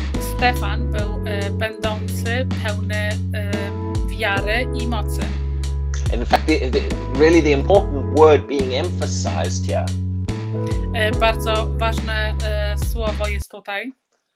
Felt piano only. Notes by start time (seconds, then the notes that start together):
Already playing: E4 G#4
0.14 B3 E4 B4
0.97 A3 E4
1.02 G#4
3.52 A3 E4 A4
4.36 B3 E4
4.40 G#4
6.90 B3 E4 B4
7.73 A3 E4
7.78 G#4
10.28 A3 E4 A4
10.52 A3 E4 B4
11.11 B3 E4
11.15 G#4